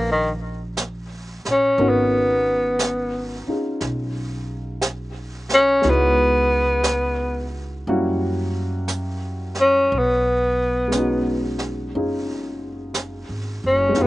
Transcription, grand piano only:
0, 0, Header, 1, 2, 480
1, 0, Start_track
1, 0, Tempo, 1013514
1, 853, Time_signature, 4, 2, 24, 8
1, 6659, End_track
2, 0, Start_track
2, 0, Title_t, "Grand piano"
2, 0, Program_c, 0, 0
2, 0, Control_c, 0, 64, 127
2, 0, Note_on_c, 0, 58, 53
2, 0, Note_on_c, 0, 59, 49
2, 0, Note_on_c, 0, 61, 54
2, 0, Note_on_c, 0, 63, 45
2, 0, Note_on_c, 0, 67, 60
2, 843, Note_off_c, 0, 59, 0
2, 847, Note_off_c, 0, 58, 0
2, 847, Note_off_c, 0, 63, 0
2, 848, Note_on_c, 0, 70, 61
2, 849, Note_off_c, 0, 61, 0
2, 850, Note_on_c, 0, 59, 53
2, 854, Note_on_c, 0, 63, 54
2, 857, Note_on_c, 0, 61, 61
2, 857, Note_on_c, 0, 66, 68
2, 859, Note_off_c, 0, 67, 0
2, 860, Control_c, 0, 64, 0
2, 939, Control_c, 0, 64, 127
2, 1638, Note_off_c, 0, 61, 0
2, 1642, Note_off_c, 0, 63, 0
2, 1645, Note_on_c, 0, 61, 42
2, 1649, Note_on_c, 0, 63, 39
2, 1651, Note_on_c, 0, 65, 38
2, 1657, Note_on_c, 0, 68, 43
2, 2750, Note_off_c, 0, 59, 0
2, 2755, Note_on_c, 0, 56, 56
2, 2756, Note_off_c, 0, 63, 0
2, 2757, Note_on_c, 0, 59, 49
2, 2763, Note_on_c, 0, 63, 45
2, 2765, Note_off_c, 0, 61, 0
2, 2767, Note_off_c, 0, 70, 0
2, 2768, Note_off_c, 0, 65, 0
2, 2768, Note_on_c, 0, 64, 48
2, 2771, Note_off_c, 0, 66, 0
2, 2771, Note_off_c, 0, 68, 0
2, 2774, Control_c, 0, 64, 0
2, 2778, Note_on_c, 0, 66, 63
2, 2857, Control_c, 0, 64, 127
2, 3723, Note_off_c, 0, 56, 0
2, 3724, Note_off_c, 0, 59, 0
2, 3727, Note_off_c, 0, 63, 0
2, 3730, Note_off_c, 0, 64, 0
2, 3731, Note_off_c, 0, 66, 0
2, 3731, Note_on_c, 0, 58, 56
2, 3732, Note_on_c, 0, 55, 59
2, 3737, Control_c, 0, 64, 0
2, 3738, Note_on_c, 0, 61, 53
2, 3738, Note_on_c, 0, 66, 71
2, 3740, Note_on_c, 0, 64, 57
2, 3806, Control_c, 0, 64, 127
2, 4694, Note_off_c, 0, 58, 0
2, 4695, Note_off_c, 0, 55, 0
2, 4698, Note_off_c, 0, 61, 0
2, 4698, Note_off_c, 0, 66, 0
2, 4699, Note_off_c, 0, 64, 0
2, 4700, Control_c, 0, 64, 0
2, 4793, Control_c, 0, 64, 127
2, 5153, Note_on_c, 0, 56, 49
2, 5166, Note_on_c, 0, 59, 45
2, 5181, Note_on_c, 0, 61, 45
2, 5196, Note_on_c, 0, 63, 48
2, 5206, Note_on_c, 0, 66, 54
2, 5652, Note_off_c, 0, 61, 0
2, 5653, Note_off_c, 0, 63, 0
2, 5660, Note_on_c, 0, 61, 46
2, 5661, Note_on_c, 0, 63, 42
2, 5667, Note_on_c, 0, 65, 40
2, 5669, Note_on_c, 0, 68, 51
2, 6572, Note_off_c, 0, 56, 0
2, 6579, Note_on_c, 0, 56, 62
2, 6587, Note_off_c, 0, 59, 0
2, 6594, Note_on_c, 0, 59, 54
2, 6604, Note_off_c, 0, 63, 0
2, 6611, Note_on_c, 0, 63, 61
2, 6612, Note_off_c, 0, 65, 0
2, 6615, Note_off_c, 0, 61, 0
2, 6618, Control_c, 0, 64, 0
2, 6619, Note_off_c, 0, 68, 0
2, 6619, Note_on_c, 0, 65, 56
2, 6628, Note_off_c, 0, 66, 0
2, 6632, Note_on_c, 0, 67, 65
2, 6659, Note_off_c, 0, 56, 0
2, 6659, Note_off_c, 0, 59, 0
2, 6659, Note_off_c, 0, 63, 0
2, 6659, Note_off_c, 0, 65, 0
2, 6659, Note_off_c, 0, 67, 0
2, 6659, End_track
0, 0, End_of_file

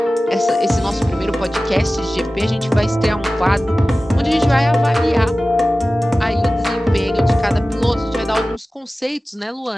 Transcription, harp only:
0, 0, Header, 1, 2, 480
1, 0, Start_track
1, 0, Tempo, 425532
1, 787, Time_signature, 4, 2, 24, 8
1, 9666, End_track
2, 0, Start_track
2, 0, Title_t, "Harp"
2, 0, Program_c, 0, 46
2, 0, Note_on_c, 0, 58, 86
2, 0, Note_on_c, 0, 62, 73
2, 0, Note_on_c, 0, 65, 95
2, 0, Note_on_c, 0, 70, 97
2, 68, Note_on_c, 0, 69, 86
2, 135, Note_off_c, 0, 58, 0
2, 301, Note_off_c, 0, 65, 0
2, 306, Note_on_c, 0, 65, 95
2, 544, Note_off_c, 0, 62, 0
2, 549, Note_on_c, 0, 62, 87
2, 790, Note_on_c, 0, 57, 91
2, 858, Note_off_c, 0, 70, 0
2, 1026, Note_on_c, 0, 60, 78
2, 1265, Note_on_c, 0, 64, 86
2, 1333, Note_off_c, 0, 65, 0
2, 1505, Note_on_c, 0, 67, 86
2, 1745, Note_off_c, 0, 69, 0
2, 1749, Note_on_c, 0, 69, 112
2, 1985, Note_off_c, 0, 67, 0
2, 1989, Note_on_c, 0, 67, 91
2, 2223, Note_off_c, 0, 64, 0
2, 2227, Note_on_c, 0, 64, 92
2, 2461, Note_off_c, 0, 60, 0
2, 2466, Note_on_c, 0, 60, 82
2, 2702, Note_off_c, 0, 57, 0
2, 2707, Note_on_c, 0, 57, 98
2, 2939, Note_off_c, 0, 60, 0
2, 2943, Note_on_c, 0, 60, 82
2, 3185, Note_off_c, 0, 64, 0
2, 3189, Note_on_c, 0, 64, 95
2, 3422, Note_off_c, 0, 67, 0
2, 3427, Note_on_c, 0, 67, 85
2, 3663, Note_off_c, 0, 69, 0
2, 3667, Note_on_c, 0, 69, 106
2, 3706, Note_off_c, 0, 62, 0
2, 3902, Note_off_c, 0, 67, 0
2, 3907, Note_on_c, 0, 67, 80
2, 4142, Note_off_c, 0, 64, 0
2, 4147, Note_on_c, 0, 64, 93
2, 4384, Note_off_c, 0, 60, 0
2, 4389, Note_on_c, 0, 60, 81
2, 4630, Note_on_c, 0, 58, 91
2, 4697, Note_off_c, 0, 57, 0
2, 4697, Note_off_c, 0, 69, 0
2, 4870, Note_on_c, 0, 62, 81
2, 5109, Note_on_c, 0, 65, 94
2, 5177, Note_off_c, 0, 64, 0
2, 5349, Note_on_c, 0, 69, 88
2, 5588, Note_on_c, 0, 70, 94
2, 5823, Note_off_c, 0, 69, 0
2, 5828, Note_on_c, 0, 69, 85
2, 5896, Note_off_c, 0, 58, 0
2, 6062, Note_off_c, 0, 65, 0
2, 6067, Note_on_c, 0, 65, 96
2, 6305, Note_off_c, 0, 62, 0
2, 6309, Note_on_c, 0, 62, 80
2, 6546, Note_on_c, 0, 58, 90
2, 6562, Note_off_c, 0, 67, 0
2, 6786, Note_off_c, 0, 62, 0
2, 6791, Note_on_c, 0, 62, 74
2, 7022, Note_off_c, 0, 65, 0
2, 7026, Note_on_c, 0, 65, 97
2, 7260, Note_off_c, 0, 69, 0
2, 7265, Note_on_c, 0, 69, 81
2, 7333, Note_off_c, 0, 70, 0
2, 7508, Note_on_c, 0, 70, 98
2, 7743, Note_off_c, 0, 69, 0
2, 7747, Note_on_c, 0, 69, 87
2, 7773, Note_off_c, 0, 60, 0
2, 7815, Note_off_c, 0, 58, 0
2, 7981, Note_off_c, 0, 65, 0
2, 7986, Note_on_c, 0, 65, 99
2, 8224, Note_off_c, 0, 62, 0
2, 8229, Note_on_c, 0, 62, 85
2, 8469, Note_on_c, 0, 57, 93
2, 8537, Note_off_c, 0, 70, 0
2, 8705, Note_on_c, 0, 60, 77
2, 8945, Note_on_c, 0, 64, 87
2, 9012, Note_off_c, 0, 65, 0
2, 9185, Note_on_c, 0, 67, 90
2, 9425, Note_off_c, 0, 69, 0
2, 9430, Note_on_c, 0, 69, 112
2, 9665, Note_off_c, 0, 67, 0
2, 9666, Note_off_c, 0, 57, 0
2, 9666, Note_off_c, 0, 60, 0
2, 9666, Note_off_c, 0, 62, 0
2, 9666, Note_off_c, 0, 64, 0
2, 9666, Note_off_c, 0, 69, 0
2, 9666, End_track
0, 0, End_of_file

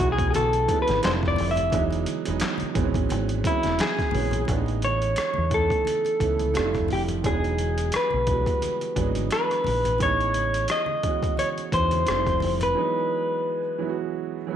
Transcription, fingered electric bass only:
0, 0, Header, 1, 3, 480
1, 0, Start_track
1, 0, Key_signature, 4, "major"
1, 0, Tempo, 689655
1, 1201, Time_signature, 4, 2, 24, 8
1, 10127, End_track
2, 0, Start_track
2, 0, Title_t, "Fingered electric bass"
2, 0, Program_c, 0, 33
2, 3, Note_on_c, 0, 35, 78
2, 219, Note_off_c, 0, 35, 0
2, 250, Note_on_c, 0, 35, 93
2, 463, Note_off_c, 0, 35, 0
2, 624, Note_on_c, 0, 32, 80
2, 716, Note_off_c, 0, 32, 0
2, 728, Note_on_c, 0, 29, 96
2, 942, Note_off_c, 0, 29, 0
2, 971, Note_on_c, 0, 29, 86
2, 1183, Note_off_c, 0, 29, 0
2, 1206, Note_on_c, 0, 28, 104
2, 1420, Note_off_c, 0, 28, 0
2, 1585, Note_on_c, 0, 28, 78
2, 1676, Note_off_c, 0, 28, 0
2, 1924, Note_on_c, 0, 32, 76
2, 2139, Note_off_c, 0, 32, 0
2, 2168, Note_on_c, 0, 32, 105
2, 2381, Note_off_c, 0, 32, 0
2, 2543, Note_on_c, 0, 28, 82
2, 2635, Note_off_c, 0, 28, 0
2, 2887, Note_on_c, 0, 34, 86
2, 3101, Note_off_c, 0, 34, 0
2, 3125, Note_on_c, 0, 33, 93
2, 3575, Note_off_c, 0, 33, 0
2, 3744, Note_on_c, 0, 40, 75
2, 3957, Note_off_c, 0, 40, 0
2, 4324, Note_on_c, 0, 37, 78
2, 4572, Note_on_c, 0, 29, 85
2, 4582, Note_off_c, 0, 37, 0
2, 4784, Note_off_c, 0, 29, 0
2, 4815, Note_on_c, 0, 29, 75
2, 5025, Note_off_c, 0, 29, 0
2, 5047, Note_on_c, 0, 28, 99
2, 5496, Note_off_c, 0, 28, 0
2, 5665, Note_on_c, 0, 35, 84
2, 5877, Note_off_c, 0, 35, 0
2, 6244, Note_on_c, 0, 32, 81
2, 6459, Note_off_c, 0, 32, 0
2, 6734, Note_on_c, 0, 34, 77
2, 6969, Note_off_c, 0, 34, 0
2, 6969, Note_on_c, 0, 33, 90
2, 7417, Note_off_c, 0, 33, 0
2, 8167, Note_on_c, 0, 40, 75
2, 8381, Note_off_c, 0, 40, 0
2, 8415, Note_on_c, 0, 29, 90
2, 8625, Note_off_c, 0, 29, 0
2, 8653, Note_on_c, 0, 29, 76
2, 8864, Note_off_c, 0, 29, 0
2, 10127, End_track
3, 0, Start_track
3, 0, Title_t, "Muted fingered electric bass strokes"
3, 1826, Note_on_c, 9, 29, 48
3, 1895, Note_off_c, 9, 29, 0
3, 3609, Note_on_c, 9, 29, 46
3, 3678, Note_off_c, 9, 29, 0
3, 5536, Note_on_c, 9, 29, 47
3, 5606, Note_off_c, 9, 29, 0
3, 10127, End_track
0, 0, End_of_file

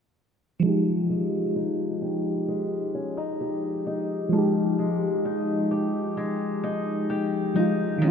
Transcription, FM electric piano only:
0, 0, Header, 1, 2, 480
1, 0, Start_track
1, 0, Key_signature, -4, "minor"
1, 0, Tempo, 923077
1, 330, Time_signature, 4, 2, 24, 8
1, 4215, End_track
2, 0, Start_track
2, 0, Title_t, "FM electric piano"
2, 0, Program_c, 0, 5
2, 310, Note_on_c, 0, 53, 68
2, 326, Note_on_c, 0, 56, 63
2, 342, Note_on_c, 0, 63, 63
2, 357, Note_on_c, 0, 67, 72
2, 444, Control_c, 0, 64, 127
2, 2219, Note_off_c, 0, 53, 0
2, 2227, Note_off_c, 0, 56, 0
2, 2232, Note_on_c, 0, 53, 69
2, 2235, Note_off_c, 0, 63, 0
2, 2243, Note_off_c, 0, 67, 0
2, 2247, Note_on_c, 0, 56, 64
2, 2263, Note_on_c, 0, 63, 60
2, 2279, Note_on_c, 0, 67, 75
2, 3900, Note_off_c, 0, 53, 0
2, 3908, Note_off_c, 0, 56, 0
2, 3916, Note_off_c, 0, 63, 0
2, 3922, Note_on_c, 0, 53, 50
2, 3924, Note_off_c, 0, 67, 0
2, 3930, Note_on_c, 0, 56, 49
2, 3938, Note_on_c, 0, 63, 46
2, 3946, Note_on_c, 0, 65, 59
2, 4151, Note_on_c, 0, 51, 69
2, 4160, Note_off_c, 0, 53, 0
2, 4166, Note_on_c, 0, 53, 52
2, 4170, Note_off_c, 0, 56, 0
2, 4174, Note_off_c, 0, 63, 0
2, 4176, Control_c, 0, 64, 0
2, 4178, Note_off_c, 0, 65, 0
2, 4183, Note_on_c, 0, 61, 61
2, 4202, Note_off_c, 0, 53, 0
2, 4215, Note_off_c, 0, 51, 0
2, 4215, Note_off_c, 0, 61, 0
2, 4215, End_track
0, 0, End_of_file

